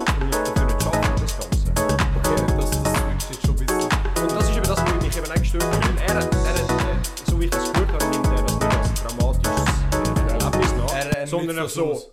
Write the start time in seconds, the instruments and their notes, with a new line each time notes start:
0.08 kick, clap, closed hi-hat, shaker
0.21 cross-stick
0.32 synth stab A3 D#4 G#4 A4 B4 C#5, open hi-hat, shaker
0.45 closed hi-hat, shaker
0.56 synth stab A3 D#4 G#4 A4 B4 C#5, kick, closed hi-hat, shaker
0.69 closed hi-hat, shaker
0.80 fingered electric bass A1, cross-stick, open hi-hat, shaker
0.93 fingered electric bass A1, synth stab A3 D#4 G#4 A4 B4 D#5, closed hi-hat, shaker
1.04 synth stab A3 D#4 G#4 A4 B4 C#5, kick, clap, closed hi-hat, shaker
1.17 fingered electric bass A1, kick, open hi-hat
1.29 open hi-hat, shaker
1.41 closed hi-hat, shaker
1.52 kick, closed hi-hat, shaker
1.65 fingered electric bass E1, shaker
1.76 synth stab A3 D#4 G#4 A4 B4 C#5, open hi-hat, shaker
1.89 fingered electric bass C#2, cross-stick, closed hi-hat, shaker
2.00 kick, clap, closed hi-hat, shaker
2.24 synth stab F#3 D#4 G#4 A4 B4 C#5, open hi-hat, shaker
2.37 fingered electric bass A1, closed hi-hat, shaker
2.48 fingered electric bass F#1, synth stab F#3 D#4 F#4 G#4 A4 C#5, kick, closed hi-hat, shaker
2.61 closed hi-hat, shaker
2.72 fingered electric bass C#2, cross-stick, open hi-hat, shaker
2.85 fingered electric bass F#1, synth stab F#3 D#4 F#4 G#4 A4 D#5, open hi-hat, shaker
2.96 synth stab F#3 D#4 F#4 G#4 A4 C#5, kick, clap, closed hi-hat, shaker
3.09 fingered electric bass F#1
3.20 open hi-hat, shaker
3.33 closed hi-hat, shaker
3.44 fingered electric bass C#2, kick, closed hi-hat, shaker
3.57 shaker
3.68 synth stab F#3 D#4 F#4 G#4 A4 C#5, cross-stick, open hi-hat, shaker
3.81 closed hi-hat, shaker
3.92 kick, clap, closed hi-hat, shaker
4.05 cross-stick
4.16 synth stab E3 E4 F#4 G#4 B4 D#5, open hi-hat, shaker
4.29 closed hi-hat, shaker
4.40 synth stab E3 E4 F#4 G#4 B4 D#5, kick, closed hi-hat, shaker
4.53 closed hi-hat, shaker
4.64 fingered electric bass E1, cross-stick, open hi-hat, shaker
4.77 fingered electric bass E1, synth stab E3 E4 F#4 G#4 B4 E5, closed hi-hat, shaker
4.88 synth stab E3 E4 F#4 G#4 B4 D#5, kick, clap, closed hi-hat, shaker
5.01 fingered electric bass E1, kick, open hi-hat, shaker
5.12 open hi-hat, shaker
5.25 closed hi-hat, shaker
5.36 fingered electric bass B1, kick, closed hi-hat, shaker
5.49 shaker
5.60 synth stab E3 E4 F#4 G#4 B4 D#5, open hi-hat, shaker
5.73 fingered electric bass G#1, cross-stick, clap, closed hi-hat, shaker
5.84 kick, clap, closed hi-hat, shaker
5.97 shaker
6.08 fingered electric bass E2, synth stab B3 E4 F#4 G#4 B4 D#5, cross-stick, open hi-hat, shaker
6.21 closed hi-hat, shaker
6.32 fingered electric bass B1, synth stab B3 E4 F#4 A4 B4 C#5, kick, closed hi-hat, crash, shaker
6.45 closed hi-hat, shaker
6.56 fingered electric bass F#1, cross-stick, open hi-hat, shaker
6.69 fingered electric bass B1, synth stab B3 E4 F#4 A4 B4 D#5, open hi-hat, shaker
6.80 synth stab B3 E4 F#4 A4 C#5, kick, clap, closed hi-hat, shaker
6.93 fingered electric bass B1
7.04 open hi-hat, shaker
7.17 closed hi-hat, shaker
7.28 fingered electric bass F#1, kick, closed hi-hat, shaker
7.41 shaker
7.52 synth stab B3 E4 F#4 A4 B4 C#5, cross-stick, open hi-hat, shaker
7.65 closed hi-hat, shaker
7.76 kick, clap, closed hi-hat, shaker
7.89 cross-stick
8.00 synth stab A3 D#4 G#4 A4 B4 C#5, open hi-hat, shaker
8.13 closed hi-hat, shaker
8.24 synth stab A3 D#4 G#4 A4 B4 C#5, kick, closed hi-hat, shaker
8.37 closed hi-hat, shaker
8.48 fingered electric bass A1, cross-stick, open hi-hat, shaker
8.61 fingered electric bass A1, synth stab A3 D#4 G#4 A4 B4 D#5, closed hi-hat, shaker
8.72 synth stab A3 G#4 A4 C#5, kick, clap, closed hi-hat, shaker
8.85 fingered electric bass A1, kick, open hi-hat
8.96 open hi-hat, shaker
9.09 closed hi-hat, shaker
9.20 kick, closed hi-hat, shaker
9.33 fingered electric bass E1, shaker
9.44 synth stab A3 D#4 G#4 A4 B4 C#5, open hi-hat, shaker
9.57 fingered electric bass C#2, cross-stick, closed hi-hat, shaker
9.68 kick, clap, closed hi-hat, shaker
9.92 synth stab F#3 D#4 G#4 A4 B4 C#5, open hi-hat, shaker
10.05 fingered electric bass A1, closed hi-hat, shaker
10.16 fingered electric bass F#1, synth stab F#3 D#4 F#4 G#4 A4 C#5, kick, closed hi-hat, shaker
10.29 closed hi-hat, shaker
10.40 fingered electric bass C#2, cross-stick, open hi-hat, shaker
10.53 fingered electric bass F#1, synth stab F#3 D#4 F#4 G#4 A4 D#5, open hi-hat, shaker
10.64 synth stab F#3 D#4 F#4 G#4 A4 C#5, kick, clap, closed hi-hat, shaker
10.77 fingered electric bass F#1
10.88 open hi-hat, shaker
11.01 closed hi-hat, shaker